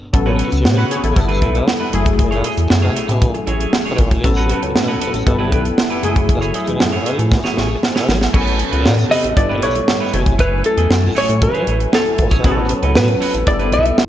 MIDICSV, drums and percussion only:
0, 0, Header, 1, 2, 480
1, 0, Start_track
1, 0, Key_signature, 3, "minor"
1, 0, Tempo, 512821
1, 127, Time_signature, 4, 2, 24, 8
1, 13149, End_track
2, 0, Start_track
2, 0, Title_t, "Drums"
2, 129, Note_on_c, 9, 36, 100
2, 130, Note_on_c, 9, 42, 85
2, 222, Note_off_c, 9, 36, 0
2, 223, Note_off_c, 9, 42, 0
2, 365, Note_on_c, 9, 42, 71
2, 458, Note_off_c, 9, 42, 0
2, 488, Note_on_c, 9, 42, 42
2, 581, Note_off_c, 9, 42, 0
2, 610, Note_on_c, 9, 38, 99
2, 703, Note_off_c, 9, 38, 0
2, 853, Note_on_c, 9, 42, 81
2, 947, Note_off_c, 9, 42, 0
2, 970, Note_on_c, 9, 42, 54
2, 1064, Note_off_c, 9, 42, 0
2, 1089, Note_on_c, 9, 36, 105
2, 1090, Note_on_c, 9, 42, 87
2, 1183, Note_off_c, 9, 36, 0
2, 1183, Note_off_c, 9, 42, 0
2, 1205, Note_on_c, 9, 42, 34
2, 1299, Note_off_c, 9, 42, 0
2, 1326, Note_on_c, 9, 42, 58
2, 1329, Note_on_c, 9, 36, 80
2, 1420, Note_off_c, 9, 42, 0
2, 1423, Note_off_c, 9, 36, 0
2, 1449, Note_on_c, 9, 42, 46
2, 1543, Note_off_c, 9, 42, 0
2, 1569, Note_on_c, 9, 38, 105
2, 1662, Note_off_c, 9, 38, 0
2, 1807, Note_on_c, 9, 42, 71
2, 1901, Note_off_c, 9, 42, 0
2, 1926, Note_on_c, 9, 42, 57
2, 1929, Note_on_c, 9, 36, 86
2, 2020, Note_off_c, 9, 42, 0
2, 2023, Note_off_c, 9, 36, 0
2, 2049, Note_on_c, 9, 42, 85
2, 2050, Note_on_c, 9, 36, 98
2, 2143, Note_off_c, 9, 36, 0
2, 2143, Note_off_c, 9, 42, 0
2, 2172, Note_on_c, 9, 42, 33
2, 2266, Note_off_c, 9, 42, 0
2, 2286, Note_on_c, 9, 42, 76
2, 2379, Note_off_c, 9, 42, 0
2, 2409, Note_on_c, 9, 42, 44
2, 2503, Note_off_c, 9, 42, 0
2, 2529, Note_on_c, 9, 38, 100
2, 2623, Note_off_c, 9, 38, 0
2, 2775, Note_on_c, 9, 42, 84
2, 2868, Note_off_c, 9, 42, 0
2, 2893, Note_on_c, 9, 42, 52
2, 2987, Note_off_c, 9, 42, 0
2, 3012, Note_on_c, 9, 36, 107
2, 3012, Note_on_c, 9, 42, 90
2, 3105, Note_off_c, 9, 36, 0
2, 3105, Note_off_c, 9, 42, 0
2, 3131, Note_on_c, 9, 42, 34
2, 3225, Note_off_c, 9, 42, 0
2, 3250, Note_on_c, 9, 42, 55
2, 3343, Note_off_c, 9, 42, 0
2, 3374, Note_on_c, 9, 42, 45
2, 3467, Note_off_c, 9, 42, 0
2, 3491, Note_on_c, 9, 38, 105
2, 3585, Note_off_c, 9, 38, 0
2, 3612, Note_on_c, 9, 42, 32
2, 3706, Note_off_c, 9, 42, 0
2, 3728, Note_on_c, 9, 42, 69
2, 3732, Note_on_c, 9, 36, 85
2, 3822, Note_off_c, 9, 42, 0
2, 3825, Note_off_c, 9, 36, 0
2, 3849, Note_on_c, 9, 42, 53
2, 3850, Note_on_c, 9, 36, 84
2, 3942, Note_off_c, 9, 42, 0
2, 3944, Note_off_c, 9, 36, 0
2, 3969, Note_on_c, 9, 42, 83
2, 3970, Note_on_c, 9, 36, 98
2, 4063, Note_off_c, 9, 42, 0
2, 4064, Note_off_c, 9, 36, 0
2, 4206, Note_on_c, 9, 42, 75
2, 4300, Note_off_c, 9, 42, 0
2, 4329, Note_on_c, 9, 42, 44
2, 4423, Note_off_c, 9, 42, 0
2, 4451, Note_on_c, 9, 38, 103
2, 4545, Note_off_c, 9, 38, 0
2, 4693, Note_on_c, 9, 42, 87
2, 4787, Note_off_c, 9, 42, 0
2, 4810, Note_on_c, 9, 42, 52
2, 4904, Note_off_c, 9, 42, 0
2, 4930, Note_on_c, 9, 36, 105
2, 4931, Note_on_c, 9, 42, 88
2, 5023, Note_off_c, 9, 36, 0
2, 5024, Note_off_c, 9, 42, 0
2, 5170, Note_on_c, 9, 36, 83
2, 5170, Note_on_c, 9, 42, 57
2, 5263, Note_off_c, 9, 36, 0
2, 5263, Note_off_c, 9, 42, 0
2, 5290, Note_on_c, 9, 42, 46
2, 5384, Note_off_c, 9, 42, 0
2, 5410, Note_on_c, 9, 38, 105
2, 5503, Note_off_c, 9, 38, 0
2, 5529, Note_on_c, 9, 42, 35
2, 5622, Note_off_c, 9, 42, 0
2, 5646, Note_on_c, 9, 42, 68
2, 5740, Note_off_c, 9, 42, 0
2, 5766, Note_on_c, 9, 42, 56
2, 5767, Note_on_c, 9, 36, 83
2, 5860, Note_off_c, 9, 42, 0
2, 5861, Note_off_c, 9, 36, 0
2, 5887, Note_on_c, 9, 36, 106
2, 5888, Note_on_c, 9, 42, 82
2, 5981, Note_off_c, 9, 36, 0
2, 5981, Note_off_c, 9, 42, 0
2, 6012, Note_on_c, 9, 42, 34
2, 6106, Note_off_c, 9, 42, 0
2, 6123, Note_on_c, 9, 42, 75
2, 6216, Note_off_c, 9, 42, 0
2, 6247, Note_on_c, 9, 42, 42
2, 6340, Note_off_c, 9, 42, 0
2, 6367, Note_on_c, 9, 38, 106
2, 6461, Note_off_c, 9, 38, 0
2, 6482, Note_on_c, 9, 42, 34
2, 6576, Note_off_c, 9, 42, 0
2, 6609, Note_on_c, 9, 42, 82
2, 6703, Note_off_c, 9, 42, 0
2, 6730, Note_on_c, 9, 42, 49
2, 6824, Note_off_c, 9, 42, 0
2, 6848, Note_on_c, 9, 36, 106
2, 6849, Note_on_c, 9, 38, 50
2, 6941, Note_off_c, 9, 36, 0
2, 6943, Note_off_c, 9, 38, 0
2, 6970, Note_on_c, 9, 38, 51
2, 7063, Note_off_c, 9, 38, 0
2, 7089, Note_on_c, 9, 38, 63
2, 7183, Note_off_c, 9, 38, 0
2, 7331, Note_on_c, 9, 38, 78
2, 7424, Note_off_c, 9, 38, 0
2, 7449, Note_on_c, 9, 38, 73
2, 7543, Note_off_c, 9, 38, 0
2, 7569, Note_on_c, 9, 38, 91
2, 7662, Note_off_c, 9, 38, 0
2, 7689, Note_on_c, 9, 38, 77
2, 7783, Note_off_c, 9, 38, 0
2, 7807, Note_on_c, 9, 36, 109
2, 7809, Note_on_c, 9, 49, 86
2, 7901, Note_off_c, 9, 36, 0
2, 7903, Note_off_c, 9, 49, 0
2, 7931, Note_on_c, 9, 42, 34
2, 8025, Note_off_c, 9, 42, 0
2, 8044, Note_on_c, 9, 42, 75
2, 8137, Note_off_c, 9, 42, 0
2, 8167, Note_on_c, 9, 42, 43
2, 8261, Note_off_c, 9, 42, 0
2, 8289, Note_on_c, 9, 38, 111
2, 8382, Note_off_c, 9, 38, 0
2, 8403, Note_on_c, 9, 42, 35
2, 8497, Note_off_c, 9, 42, 0
2, 8532, Note_on_c, 9, 46, 89
2, 8626, Note_off_c, 9, 46, 0
2, 8652, Note_on_c, 9, 42, 55
2, 8745, Note_off_c, 9, 42, 0
2, 8768, Note_on_c, 9, 36, 112
2, 8770, Note_on_c, 9, 42, 92
2, 8862, Note_off_c, 9, 36, 0
2, 8864, Note_off_c, 9, 42, 0
2, 9007, Note_on_c, 9, 42, 60
2, 9101, Note_off_c, 9, 42, 0
2, 9129, Note_on_c, 9, 42, 46
2, 9223, Note_off_c, 9, 42, 0
2, 9248, Note_on_c, 9, 38, 111
2, 9341, Note_off_c, 9, 38, 0
2, 9486, Note_on_c, 9, 42, 72
2, 9580, Note_off_c, 9, 42, 0
2, 9606, Note_on_c, 9, 36, 85
2, 9606, Note_on_c, 9, 42, 56
2, 9699, Note_off_c, 9, 42, 0
2, 9700, Note_off_c, 9, 36, 0
2, 9726, Note_on_c, 9, 36, 104
2, 9726, Note_on_c, 9, 42, 89
2, 9819, Note_off_c, 9, 42, 0
2, 9820, Note_off_c, 9, 36, 0
2, 9961, Note_on_c, 9, 42, 74
2, 10054, Note_off_c, 9, 42, 0
2, 10085, Note_on_c, 9, 42, 45
2, 10179, Note_off_c, 9, 42, 0
2, 10208, Note_on_c, 9, 38, 105
2, 10301, Note_off_c, 9, 38, 0
2, 10449, Note_on_c, 9, 46, 83
2, 10543, Note_off_c, 9, 46, 0
2, 10570, Note_on_c, 9, 42, 56
2, 10664, Note_off_c, 9, 42, 0
2, 10688, Note_on_c, 9, 36, 110
2, 10688, Note_on_c, 9, 42, 94
2, 10781, Note_off_c, 9, 36, 0
2, 10782, Note_off_c, 9, 42, 0
2, 10806, Note_on_c, 9, 42, 34
2, 10899, Note_off_c, 9, 42, 0
2, 10924, Note_on_c, 9, 42, 59
2, 11018, Note_off_c, 9, 42, 0
2, 11048, Note_on_c, 9, 42, 46
2, 11142, Note_off_c, 9, 42, 0
2, 11167, Note_on_c, 9, 38, 110
2, 11260, Note_off_c, 9, 38, 0
2, 11287, Note_on_c, 9, 42, 34
2, 11380, Note_off_c, 9, 42, 0
2, 11403, Note_on_c, 9, 42, 67
2, 11408, Note_on_c, 9, 36, 88
2, 11497, Note_off_c, 9, 42, 0
2, 11502, Note_off_c, 9, 36, 0
2, 11524, Note_on_c, 9, 42, 55
2, 11526, Note_on_c, 9, 36, 91
2, 11618, Note_off_c, 9, 42, 0
2, 11620, Note_off_c, 9, 36, 0
2, 11645, Note_on_c, 9, 42, 85
2, 11646, Note_on_c, 9, 36, 104
2, 11738, Note_off_c, 9, 42, 0
2, 11740, Note_off_c, 9, 36, 0
2, 11879, Note_on_c, 9, 42, 78
2, 11973, Note_off_c, 9, 42, 0
2, 12005, Note_on_c, 9, 42, 43
2, 12099, Note_off_c, 9, 42, 0
2, 12125, Note_on_c, 9, 38, 109
2, 12219, Note_off_c, 9, 38, 0
2, 12241, Note_on_c, 9, 42, 34
2, 12335, Note_off_c, 9, 42, 0
2, 12372, Note_on_c, 9, 46, 89
2, 12465, Note_off_c, 9, 46, 0
2, 12489, Note_on_c, 9, 42, 55
2, 12583, Note_off_c, 9, 42, 0
2, 12606, Note_on_c, 9, 42, 88
2, 12608, Note_on_c, 9, 36, 111
2, 12700, Note_off_c, 9, 42, 0
2, 12701, Note_off_c, 9, 36, 0
2, 12724, Note_on_c, 9, 42, 35
2, 12818, Note_off_c, 9, 42, 0
2, 12845, Note_on_c, 9, 42, 62
2, 12939, Note_off_c, 9, 42, 0
2, 12968, Note_on_c, 9, 42, 46
2, 13061, Note_off_c, 9, 42, 0
2, 13086, Note_on_c, 9, 38, 108
2, 13149, Note_off_c, 9, 38, 0
2, 13149, End_track
0, 0, End_of_file